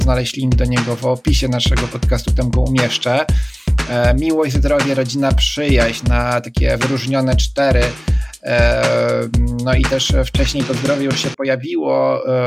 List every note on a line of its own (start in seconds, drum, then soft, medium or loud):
0.01 kick loud
0.01 closed hi-hat medium
0.01 shaker medium
0.14 shaker soft
0.26 closed hi-hat medium
0.26 shaker medium
0.40 shaker soft
0.52 kick loud
0.52 closed hi-hat medium
0.65 closed hi-hat medium
0.65 shaker medium
0.77 snare medium
0.77 clap loud
0.77 closed hi-hat loud
0.77 shaker medium
0.90 shaker medium
1.02 closed hi-hat medium
1.02 shaker soft
1.15 shaker soft
1.27 kick loud
1.27 closed hi-hat medium
1.27 shaker medium
1.40 shaker medium
1.52 closed hi-hat medium
1.66 kick loud
1.66 shaker medium
1.77 snare medium
1.77 clap loud
1.77 closed hi-hat medium
1.77 shaker medium
1.91 shaker soft
2.03 kick loud
2.03 closed hi-hat medium
2.03 shaker medium
2.16 shaker soft
2.28 kick medium
2.28 closed hi-hat medium
2.28 shaker medium
2.41 closed hi-hat medium
2.41 shaker soft
2.53 kick loud
2.53 closed hi-hat medium
2.67 closed hi-hat medium
2.67 shaker soft
2.78 snare medium
2.78 clap loud
2.78 closed hi-hat loud
2.78 shaker medium
2.92 shaker medium
3.04 open hi-hat medium
3.04 shaker medium
3.17 shaker soft
3.29 kick loud
3.29 closed hi-hat medium
3.29 shaker medium
3.42 shaker medium
3.54 closed hi-hat medium
3.67 kick loud
3.67 shaker medium
3.79 snare medium
3.79 clap loud
3.79 closed hi-hat medium
3.79 shaker medium
3.93 shaker soft
4.04 kick loud
4.04 closed hi-hat medium
4.04 shaker medium
4.18 shaker soft
4.30 closed hi-hat medium
4.30 shaker medium
4.43 shaker soft
4.55 kick loud
4.55 closed hi-hat medium
4.68 closed hi-hat medium
4.68 shaker medium
4.80 snare medium
4.80 clap loud
4.80 closed hi-hat loud
4.80 shaker medium
4.93 shaker medium
5.05 closed hi-hat medium
5.05 shaker soft
5.18 shaker soft
5.30 kick loud
5.30 closed hi-hat medium
5.30 shaker medium
5.44 shaker medium
5.56 closed hi-hat medium
5.69 kick loud
5.69 shaker medium
5.81 snare medium
5.81 clap loud
5.81 closed hi-hat medium
5.81 shaker medium
5.94 shaker soft
6.06 kick loud
6.06 closed hi-hat medium
6.06 shaker medium
6.20 shaker soft
6.31 closed hi-hat medium
6.31 shaker medium
6.45 shaker soft
6.57 kick loud
6.57 closed hi-hat medium
6.70 closed hi-hat medium
6.70 shaker medium
6.82 snare medium
6.82 clap loud
6.82 closed hi-hat loud
6.82 shaker medium
6.95 shaker medium
7.07 closed hi-hat medium
7.07 shaker soft
7.20 shaker soft
7.32 kick loud
7.32 closed hi-hat medium
7.32 shaker medium
7.45 shaker medium
7.58 closed hi-hat medium
7.71 kick loud
7.71 shaker medium
7.82 snare loud
7.82 clap loud
7.82 closed hi-hat medium
7.82 shaker medium
7.96 shaker soft
8.08 kick loud
8.08 closed hi-hat medium
8.08 shaker medium
8.21 shaker soft
8.33 closed hi-hat medium
8.33 shaker medium
8.46 shaker soft
8.59 kick loud
8.59 closed hi-hat medium
8.72 closed hi-hat medium
8.72 shaker medium
8.83 snare medium
8.83 clap loud
8.83 closed hi-hat loud
8.83 shaker medium
8.97 shaker medium
9.09 closed hi-hat medium
9.09 shaker soft
9.22 shaker soft
9.34 kick loud
9.34 closed hi-hat medium
9.34 shaker medium
9.47 shaker medium
9.59 closed hi-hat medium
9.59 shaker medium
9.73 kick loud
9.73 shaker medium
9.84 snare medium
9.84 clap loud
9.84 closed hi-hat medium
9.84 shaker medium
9.98 shaker soft
10.10 kick medium
10.10 closed hi-hat medium
10.10 shaker medium
10.23 shaker soft
10.35 kick loud
10.35 snare medium
10.35 closed hi-hat medium
10.35 shaker medium
10.48 closed hi-hat medium
10.48 shaker soft
10.60 snare medium
10.60 closed hi-hat medium
10.60 shaker medium
10.73 snare medium
10.73 closed hi-hat medium
10.73 shaker medium
10.85 snare medium
10.85 closed hi-hat loud
10.85 shaker medium
10.99 shaker medium
11.11 snare loud
11.11 open hi-hat medium
11.11 shaker soft
11.24 snare loud
11.24 shaker soft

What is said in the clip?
znaleźć link do niego w opisie naszego podcastu, tam go umieszczę. Miłość, zdrowie, rodzina, przyjaźń na takie wyróżnione cztery no i też wcześniej to zdrowie już się pojawiło